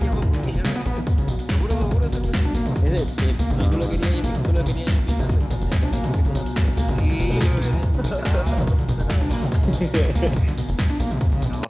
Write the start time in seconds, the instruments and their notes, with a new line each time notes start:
Already playing: synth drone B2
0.01 analog synth bass D2, acid bass A#3, open hi-hat
0.12 analog synth bass B1, acid bass B2, closed hi-hat
0.22 acid bass B2, kick, closed hi-hat
0.33 acid bass D3, snare, closed hi-hat
0.43 acid bass B2, open hi-hat
0.55 analog synth bass F#1, closed hi-hat
0.65 acid bass C#3, snare, closed hi-hat
0.76 acid bass B3, closed hi-hat
0.86 analog synth bass B1, acid bass B3, open hi-hat
0.97 acid bass B2, closed hi-hat
1.07 synth drone B2, acid bass B2, kick, closed hi-hat, tambourine
1.18 analog synth bass B1, acid bass C#3, closed hi-hat, tambourine
1.28 analog synth bass B1, acid bass B2, open hi-hat, tambourine
1.39 closed hi-hat, tambourine
1.49 kick, snare, closed hi-hat, tambourine
1.60 analog synth bass B1, closed hi-hat, tambourine
1.70 analog synth bass D2, acid bass A#3, open hi-hat, tambourine
1.81 analog synth bass B1, acid bass B2, closed hi-hat, tambourine
1.91 acid bass B2, kick, closed hi-hat, tambourine
2.02 acid bass D3, closed hi-hat, tambourine
2.12 analog synth bass B1, acid bass B2, open hi-hat, tambourine
2.24 analog synth bass F#1, closed hi-hat, tambourine
2.34 acid bass B2, kick, snare, closed hi-hat, tambourine
2.45 analog synth bass C#2, acid bass D4, closed hi-hat, tambourine
2.55 analog synth bass B1, acid bass A#3, open hi-hat, tambourine
2.66 acid bass B2, closed hi-hat, tambourine
2.76 acid bass B2, kick, closed hi-hat, tambourine
2.87 analog synth bass B1, acid bass C#3, closed hi-hat, tambourine
2.97 analog synth bass B1, acid bass B2, open hi-hat, tambourine
3.08 closed hi-hat, tambourine
3.18 kick, snare, closed hi-hat
3.29 analog synth bass B1, closed hi-hat, tambourine
3.39 analog synth bass D2, acid bass A#3, open hi-hat, tambourine
3.50 analog synth bass B1, acid bass B2, closed hi-hat, tambourine
3.60 acid bass B2, kick, closed hi-hat, tambourine
3.71 acid bass D3, snare, closed hi-hat, tambourine
3.81 acid bass B2, open hi-hat, tambourine
3.93 analog synth bass F#1, closed hi-hat, tambourine
4.03 acid bass B2, kick, snare, closed hi-hat, tambourine
4.14 acid bass D4, closed hi-hat, tambourine
4.24 analog synth bass B1, acid bass A#3, open hi-hat, tambourine
4.35 acid bass B2, closed hi-hat, tambourine
4.45 acid bass B2, kick, closed hi-hat, tambourine
4.56 analog synth bass B1, acid bass C#3, closed hi-hat, tambourine
4.66 analog synth bass B1, acid bass B2, open hi-hat, tambourine
4.77 closed hi-hat, tambourine
4.87 kick, snare, closed hi-hat, tambourine
4.98 analog synth bass B1, closed hi-hat, tambourine
5.08 analog synth bass D2, acid bass A#3, open hi-hat, tambourine
5.19 analog synth bass B1, acid bass B2, closed hi-hat, tambourine
5.29 acid bass B2, kick, closed hi-hat, tambourine
5.40 acid bass D3, closed hi-hat, tambourine
5.50 analog synth bass B1, acid bass B2, open hi-hat, tambourine
5.62 analog synth bass F#1, closed hi-hat, tambourine
5.72 acid bass B2, kick, snare, closed hi-hat, tambourine
5.83 analog synth bass C#2, acid bass D4, closed hi-hat, tambourine
5.93 analog synth bass B1, acid bass A#3, open hi-hat, tambourine
6.04 acid bass B2, closed hi-hat, tambourine
6.14 acid bass B2, kick, closed hi-hat, tambourine
6.25 analog synth bass B1, acid bass C#3, closed hi-hat, tambourine
6.35 analog synth bass B1, acid bass B2, open hi-hat, tambourine
6.46 closed hi-hat, tambourine
6.56 kick, snare, closed hi-hat, tambourine
6.67 analog synth bass B1, closed hi-hat, tambourine
6.77 analog synth bass D2, acid bass A#3, open hi-hat, tambourine
6.88 analog synth bass B1, acid bass B2, closed hi-hat, tambourine
6.98 acid bass B2, kick, closed hi-hat, tambourine
7.10 acid bass D3, snare, closed hi-hat, tambourine
7.20 analog synth bass F#1, acid bass B2, open hi-hat, tambourine
7.31 acid bass B2, closed hi-hat, tambourine
7.41 acid bass B2, kick, snare, closed hi-hat, tambourine
7.52 acid bass B2, closed hi-hat, tambourine
7.62 acid bass B2, open hi-hat, tambourine
7.73 analog synth bass D2, acid bass F#3, closed hi-hat, tambourine
7.83 acid bass B2, kick, closed hi-hat, tambourine
7.94 analog synth bass B1, acid bass C#3, closed hi-hat, tambourine
8.04 analog synth bass B1, acid bass B2, open hi-hat, tambourine
8.15 closed hi-hat, tambourine
8.25 kick, snare, closed hi-hat, tambourine
8.36 analog synth bass B1, closed hi-hat, tambourine
8.46 analog synth bass D2, acid bass A#3, open hi-hat, tambourine
8.57 analog synth bass B1, acid bass B2, closed hi-hat, tambourine
8.67 acid bass B2, kick, closed hi-hat, tambourine
8.79 acid bass D3, closed hi-hat, tambourine
8.89 analog synth bass B1, acid bass B2, open hi-hat, tambourine
9.00 analog synth bass F#1, closed hi-hat, tambourine
9.10 acid bass B2, kick, snare, closed hi-hat, tambourine
9.21 analog synth bass C#2, acid bass D4, closed hi-hat, tambourine
9.31 analog synth bass B1, acid bass A#3, open hi-hat, tambourine
9.42 acid bass B2, closed hi-hat, tambourine
9.52 acid bass B2, kick, closed hi-hat, tambourine
9.63 analog synth bass B1, acid bass C#3, closed hi-hat, tambourine
9.73 analog synth bass B1, acid bass B2, open hi-hat, tambourine
9.84 closed hi-hat, tambourine
9.94 kick, snare, closed hi-hat, tambourine
10.05 analog synth bass B1, closed hi-hat, tambourine
10.15 analog synth bass D2, acid bass A#3, open hi-hat, tambourine
10.26 analog synth bass B1, acid bass B2, closed hi-hat, tambourine
10.36 acid bass B2, kick, closed hi-hat, tambourine
10.48 acid bass D3, snare, closed hi-hat, tambourine
10.57 acid bass B2, open hi-hat, tambourine
10.69 analog synth bass F#1, closed hi-hat, tambourine
10.79 acid bass B2, kick, snare, closed hi-hat
10.90 acid bass D4, closed hi-hat, tambourine
11.00 analog synth bass B1, acid bass A#3, open hi-hat, tambourine
11.11 acid bass B2, closed hi-hat, tambourine
11.21 acid bass B2, kick, closed hi-hat, tambourine, riser
11.32 analog synth bass B1, acid bass C#3, closed hi-hat, tambourine
11.42 analog synth bass B1, acid bass B2, open hi-hat, tambourine
11.53 closed hi-hat, tambourine